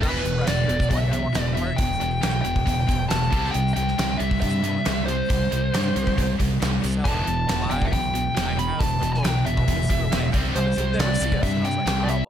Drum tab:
CC |x---------------|----------------|----------------|----------------|
HH |--x-x-x-x-x-x-x-|x-x-x-x-x-x-x-x-|x-x-x-x-x-x-x-x-|x-x-x-x-x-x-x-x-|
SD |----o-------o---|----o-------o---|---oo-------o---|----o-------o---|
BD |o------oo-------|o------oo-o---o-|-------oo-------|o------oo-o-----|

CC |----------------|----------------|----------------|
HH |x-x-x-x-x-x-x-x-|x-x-x-x-x-x-x-x-|x-x-x-x-x-x-x-x-|
SD |----o-------o---|---oo-------o---|----o-------o---|
BD |o------oo-------|o------oo-o---o-|-------oo-------|